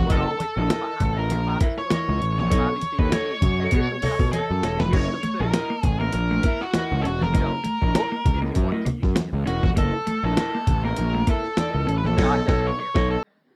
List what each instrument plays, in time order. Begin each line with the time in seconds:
Already playing: lead electric guitar F#4
0.09 picked electric bass F#1, clean electric guitar E4 A#4 D#5, lead electric guitar A4, kick, closed hi-hat, muted conga
0.26 muted clean electric guitar stroke
0.39 muted clean electric guitar stroke, closed hi-hat, muted conga
0.57 picked electric bass A#1, clean electric guitar E4 A#4 D#5, lead electric guitar A4
0.70 clean electric guitar E4 A#4 D#5, snare, closed hi-hat, high conga
1.00 picked electric bass A1, muted clean electric guitar stroke, kick, closed hi-hat, low conga
1.17 clean electric guitar E4 A#4 D#5, lead electric guitar A#4
1.30 picked electric bass A#1, muted clean electric guitar stroke, closed hi-hat, muted conga
1.48 lead electric guitar A#4, muted clean electric guitar stroke
1.61 clean electric guitar E4 A#4 E5, kick, closed hi-hat
1.78 lead electric guitar C#5, muted clean electric guitar stroke, snare
1.90 clean electric guitar E4 A#4 D#5, snare, closed hi-hat, high conga
2.09 picked electric bass C#2
2.21 picked electric bass A1, muted clean electric guitar stroke, closed hi-hat
2.38 picked electric bass A#1, lead electric guitar C#5, muted clean electric guitar stroke, snare, high conga
2.50 picked electric bass B1, clean electric guitar A4 C#5 D#5, kick, closed hi-hat, muted conga
2.68 muted clean electric guitar stroke
2.81 muted clean electric guitar stroke, closed hi-hat, muted conga
2.99 picked electric bass D#2, clean electric guitar A4 C#5 D#5, lead electric guitar B4, kick
3.12 clean electric guitar A4 C#5 D#5, lead electric guitar C#5, snare, closed hi-hat, high conga
3.42 picked electric bass F#2, muted clean electric guitar stroke, kick, closed hi-hat, low conga
3.60 clean electric guitar A4 C#5 D#5
3.71 picked electric bass B2, muted clean electric guitar stroke, kick, closed hi-hat, muted conga
3.90 muted clean electric guitar stroke
4.02 clean electric guitar A4 C#5 D#5, muted picked electric bass stroke, open hi-hat, low conga
4.19 picked electric bass B2, muted clean electric guitar stroke, kick, snare
4.32 lead electric guitar A4, clean electric guitar A4 C#5 D#5, closed hi-hat, high conga
4.49 picked electric bass F#2, muted clean electric guitar stroke
4.63 picked electric bass E1, clean electric guitar A4 C#5 D#5, snare, closed hi-hat
4.80 picked electric bass F1, lead electric guitar B4, muted clean electric guitar stroke, snare, high conga
4.93 picked electric bass F#1, clean electric guitar A#3 E4 A#4 D#5, lead electric guitar C#5, kick, crash, muted conga
5.10 muted clean electric guitar stroke
5.23 clean electric guitar A3, muted clean electric guitar stroke, closed hi-hat, muted conga
5.40 picked electric bass A#1, clean electric guitar E4 A#4 D#5, lead electric guitar A#4, muted clean electric guitar stroke
5.53 clean electric guitar E4 A#4 D#5, snare, closed hi-hat, high conga
5.70 clean electric guitar A#3
5.83 picked electric bass A1, lead electric guitar G#4, muted clean electric guitar stroke, kick, closed hi-hat, low conga
6.00 clean electric guitar A#3 E4 A#4 D#5, lead electric guitar A#4
6.12 picked electric bass A#1, lead electric guitar A#4, muted clean electric guitar stroke, closed hi-hat, muted conga
6.31 clean electric guitar A3, muted clean electric guitar stroke
6.43 clean electric guitar A#3 E4 A#4 E5, kick, closed hi-hat
6.61 lead electric guitar F#4, muted clean electric guitar stroke, snare
6.74 clean electric guitar E4 A#4 D#5, snare, closed hi-hat, high conga
6.92 picked electric bass C#2
7.02 picked electric bass E1, clean electric guitar C#4, lead electric guitar A4, muted clean electric guitar stroke, closed hi-hat
7.06 lead electric guitar F#4
7.21 picked electric bass F1, lead electric guitar A#4, muted clean electric guitar stroke, snare, high conga
7.34 picked electric bass F#1, clean electric guitar A#3 E4 A#4 D#5, kick, closed hi-hat, muted conga
7.51 muted clean electric guitar stroke
7.64 clean electric guitar A3, muted clean electric guitar stroke, closed hi-hat, muted conga
7.82 picked electric bass A#1, clean electric guitar E4 A#4 D#5, muted clean electric guitar stroke, kick
7.94 clean electric guitar E4 A#4 D#5, snare, closed hi-hat, high conga
8.12 clean electric guitar A#3
8.26 picked electric bass C#2, muted clean electric guitar stroke, kick, closed hi-hat, muted conga, low conga
8.42 clean electric guitar A#3 E4 A#4 D#5
8.55 picked electric bass F#2, muted clean electric guitar stroke, kick, closed hi-hat, muted conga
8.72 clean electric guitar A3 E4 A#4 D#5
8.85 clean electric guitar A#3, muted picked electric bass stroke, muted clean electric guitar stroke, closed hi-hat, low conga
9.03 picked electric bass F#2, muted clean electric guitar stroke, kick, snare
9.16 muted clean electric guitar stroke, snare, closed hi-hat, high conga
9.33 picked electric bass C#2
9.46 picked electric bass E1, clean electric guitar C#4 E4 A#4 D#5, lead electric guitar F#4, closed hi-hat
9.63 picked electric bass F1, clean electric guitar A#3, lead electric guitar F#4, muted clean electric guitar stroke, kick, snare, high conga
9.76 picked electric bass F#1, clean electric guitar A#3 E4 A#4 D#5, lead electric guitar A4, kick, closed hi-hat, muted conga
9.94 muted clean electric guitar stroke
10.07 clean electric guitar A3, muted clean electric guitar stroke, closed hi-hat, muted conga
10.24 picked electric bass A#1, clean electric guitar E4 A#4 D#5, lead electric guitar A4, muted clean electric guitar stroke
10.36 clean electric guitar E4 A#4 D#5, snare, closed hi-hat, high conga
10.55 clean electric guitar A#3
10.67 picked electric bass A1, muted clean electric guitar stroke, kick, closed hi-hat, low conga
10.84 clean electric guitar A#3 E4 A#4 D#5, lead electric guitar A#4
10.96 picked electric bass A#1, muted clean electric guitar stroke, closed hi-hat, muted conga
11.14 clean electric guitar A3, muted clean electric guitar stroke
11.27 clean electric guitar A#3 E4 A#4 E5, lead electric guitar A4, kick, closed hi-hat
11.44 muted clean electric guitar stroke, snare
11.57 clean electric guitar D#4 A4 D5, snare, closed hi-hat, high conga
11.70 clean electric guitar E4 A#4 D#5
11.75 picked electric bass C#2
11.87 picked electric bass A1, clean electric guitar C#4, muted clean electric guitar stroke, closed hi-hat
11.98 lead electric guitar B4
12.04 picked electric bass A#1, lead electric guitar A4, muted clean electric guitar stroke, snare, high conga
12.17 picked electric bass B1, clean electric guitar A4 C#5 D#5, kick, snare, crash
12.47 picked electric bass B1, clean electric guitar A4 C#5 D#5, kick, snare
12.67 lead electric guitar C#5
12.80 lead electric guitar C#5
12.94 picked electric bass B1, clean electric guitar A4 C#5 D#5, kick, snare
13.11 lead electric guitar A4